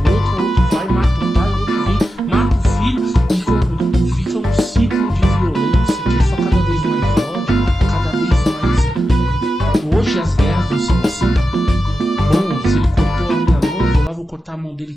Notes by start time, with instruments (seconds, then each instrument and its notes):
0.06 fingered electric bass G1, tine electric piano G2 D3, clean electric guitar G3 F4 A4 B4, lead electric guitar D5, kick, closed hi-hat
0.25 tine electric piano B3 F4
0.38 tine electric piano A3 B3 F4, lead electric guitar B4, muted clean electric guitar stroke, closed hi-hat
0.57 fingered electric bass B1, clean electric guitar F3 F4 A4 B4, kick, closed hi-hat
0.70 lead electric guitar B4, muted clean electric guitar stroke, snare, tambourine
0.88 fingered electric bass B1, clean electric guitar G3 F4 A4 B4, tine electric piano A3 B3 F4, closed hi-hat
1.03 tine electric piano G2 D3, lead electric guitar D5, muted clean electric guitar stroke, kick, closed hi-hat
1.21 clean electric guitar F3, tine electric piano A3 B3 F4, muted clean electric guitar stroke, snare, closed hi-hat
1.35 fingered electric bass G1, clean electric guitar F3, kick, closed hi-hat
1.53 tine electric piano G2 D3, muted clean electric guitar stroke, snare
1.67 tine electric piano A3 B3 F4, clean electric guitar F4 A4 B4, muted clean electric guitar stroke, closed hi-hat
1.86 fingered electric bass G1, clean electric guitar G3, muted clean electric guitar stroke, closed hi-hat
2.00 muted clean electric guitar stroke, snare, tambourine
2.18 clean electric guitar A#3, muted clean electric guitar stroke, closed hi-hat
2.32 fingered electric bass G1, tine electric piano A3 B3 F4, clean electric guitar B3 F4 A4 B4, snare, closed hi-hat
2.51 fingered electric bass F#1, muted clean electric guitar stroke, kick, closed hi-hat
2.65 fingered electric bass G1, tine electric piano G2 D3, clean electric guitar G3 F4 A4 B4, kick, closed hi-hat
2.83 tine electric piano B3 F4, closed hi-hat
2.96 tine electric piano A3 B3 F4, muted clean electric guitar stroke, closed hi-hat
3.14 fingered electric bass B1, clean electric guitar F3 F4 A4 B4, kick, snare, closed hi-hat
3.29 muted clean electric guitar stroke, snare, tambourine
3.47 fingered electric bass B1, clean electric guitar G3 F4 A4 B4, tine electric piano A3 B3 F4, closed hi-hat
3.61 tine electric piano G2 D3, muted clean electric guitar stroke, kick, closed hi-hat
3.79 clean electric guitar F3, tine electric piano A3 B3 F4, muted clean electric guitar stroke, snare, closed hi-hat
3.93 fingered electric bass B1, clean electric guitar F3, tine electric piano B3 F4, muted clean electric guitar stroke, kick, closed hi-hat
4.12 tine electric piano G2 D3, muted clean electric guitar stroke, closed hi-hat
4.26 tine electric piano B3 F4, muted clean electric guitar stroke, snare, closed hi-hat
4.44 fingered electric bass G1, clean electric guitar G3 F4 A4 D5, closed hi-hat
4.58 tine electric piano B3 F4, muted clean electric guitar stroke, snare, tambourine
4.76 fingered electric bass G2, tine electric piano G2 D3, clean electric guitar A#3, muted clean electric guitar stroke, kick, snare, closed hi-hat
4.90 tine electric piano A3 B3 F4, clean electric guitar B3 F4 A4 B4, closed hi-hat
5.09 fingered electric bass F#1, muted clean electric guitar stroke, snare, closed hi-hat
5.23 fingered electric bass G1, tine electric piano G2 D3, clean electric guitar G3 F4 A4 B4, lead electric guitar D5, kick, closed hi-hat
5.41 tine electric piano B3 F4
5.55 tine electric piano A3 B3 F4, lead electric guitar B4, muted clean electric guitar stroke, closed hi-hat
5.73 fingered electric bass B1, clean electric guitar F3 F4 A4 B4, kick, closed hi-hat
5.88 muted fingered electric bass stroke, muted clean electric guitar stroke, snare, tambourine
6.05 fingered electric bass B1, clean electric guitar G3 F4 A4 B4, tine electric piano A3 B3 F4
6.20 tine electric piano G2 D3, lead electric guitar G4, muted clean electric guitar stroke, kick, closed hi-hat
6.38 clean electric guitar F3, tine electric piano A3 B3 F4, muted clean electric guitar stroke, snare, closed hi-hat
6.52 fingered electric bass G1, clean electric guitar F3, lead electric guitar B4, muted clean electric guitar stroke, kick, closed hi-hat
6.70 tine electric piano G2 D3, muted clean electric guitar stroke, snare, closed hi-hat
6.84 tine electric piano A3 B3 F4, lead electric guitar B4, muted clean electric guitar stroke, open hi-hat
7.02 fingered electric bass G1, clean electric guitar G3 F4 A4 D5, closed hi-hat
7.17 lead electric guitar D5, muted clean electric guitar stroke, snare, tambourine
7.34 clean electric guitar A#3, muted clean electric guitar stroke, closed hi-hat
7.48 fingered electric bass G1, tine electric piano A3 B3 F4, clean electric guitar B3 F4 A4 B4, lead electric guitar F5, snare, closed hi-hat
7.66 fingered electric bass F#1, lead electric guitar F5, muted clean electric guitar stroke, kick, closed hi-hat
7.80 fingered electric bass G1, tine electric piano G2 D3, clean electric guitar G3 F4 A4 B4, kick, closed hi-hat
7.99 tine electric piano B3 F4, closed hi-hat
8.13 tine electric piano A3 B3 F4, muted clean electric guitar stroke, closed hi-hat
8.31 fingered electric bass B1, clean electric guitar F3 F4 A4 B4, lead electric guitar D5, kick, snare, closed hi-hat
8.45 muted clean electric guitar stroke, snare, tambourine
8.63 fingered electric bass B1, clean electric guitar G3 F4 A4 B4, tine electric piano A3 B3 F4, closed hi-hat
8.77 tine electric piano G2 D3, lead electric guitar A#4, muted clean electric guitar stroke, kick, closed hi-hat
8.95 clean electric guitar F3, tine electric piano A3 B3 F4, muted clean electric guitar stroke, snare, closed hi-hat
9.09 fingered electric bass B1, clean electric guitar F3, tine electric piano B3 F4, lead electric guitar B4, muted clean electric guitar stroke, kick, closed hi-hat
9.28 tine electric piano G2 D3, muted clean electric guitar stroke, closed hi-hat
9.41 tine electric piano B3 F4, muted clean electric guitar stroke, snare, closed hi-hat
9.60 fingered electric bass G1, clean electric guitar G3 F4 A4 D5, closed hi-hat
9.74 tine electric piano B3 F4, muted clean electric guitar stroke, snare, tambourine
9.92 fingered electric bass G2, tine electric piano G2 D3, clean electric guitar A#3, kick, snare, closed hi-hat
10.06 tine electric piano A3 B3 F4, clean electric guitar B3 F4 A4 B4, closed hi-hat
10.24 fingered electric bass F#1, muted clean electric guitar stroke, snare, closed hi-hat
10.38 fingered electric bass G1, tine electric piano G2 D3, clean electric guitar G3 F4 A4 B4, lead electric guitar D5, kick, closed hi-hat
10.57 tine electric piano B3 F4
10.70 tine electric piano A3 B3 F4, lead electric guitar F5, muted clean electric guitar stroke, closed hi-hat
10.88 fingered electric bass B1, clean electric guitar F3 F4 A4 B4, kick, closed hi-hat
11.03 lead electric guitar F5, muted clean electric guitar stroke, muted fingered electric bass stroke, snare, tambourine
11.21 fingered electric bass B1, clean electric guitar G3 F4 A4 B4, tine electric piano A3 B3 F4
11.35 tine electric piano G2 D3, lead electric guitar D5, muted clean electric guitar stroke, kick, closed hi-hat
11.53 clean electric guitar F3, tine electric piano A3 B3 F4, muted clean electric guitar stroke, snare, closed hi-hat
11.67 fingered electric bass G1, clean electric guitar F3, lead electric guitar D5, muted clean electric guitar stroke, kick, closed hi-hat
11.85 tine electric piano G2 D3, muted clean electric guitar stroke, snare, closed hi-hat
12.00 tine electric piano A3 B3 F4, muted clean electric guitar stroke, closed hi-hat
12.18 fingered electric bass G1, clean electric guitar G3 F4 A4 D5, closed hi-hat
12.32 muted clean electric guitar stroke, snare, tambourine
12.50 clean electric guitar A#3, muted clean electric guitar stroke
12.64 fingered electric bass G1, tine electric piano A3 B3 F4, clean electric guitar B3 F4 A4 B4, closed hi-hat
12.83 fingered electric bass F#1, muted clean electric guitar stroke, kick, closed hi-hat
12.97 fingered electric bass G1, tine electric piano G2 D3, clean electric guitar G3 F4 A4 B4, lead electric guitar D5, kick, closed hi-hat
13.15 tine electric piano B3 F4, closed hi-hat
13.29 tine electric piano A3 B3 F4, lead electric guitar B4, muted clean electric guitar stroke, closed hi-hat
13.47 fingered electric bass B1, clean electric guitar F3 F4 A4 B4, kick, closed hi-hat
13.62 lead electric guitar A#4, muted clean electric guitar stroke, snare, tambourine
13.79 fingered electric bass B1, clean electric guitar G3 F4 A4 B4, tine electric piano A3 B3 F4
13.94 tine electric piano G2 D3, lead electric guitar B4, muted clean electric guitar stroke, kick, closed hi-hat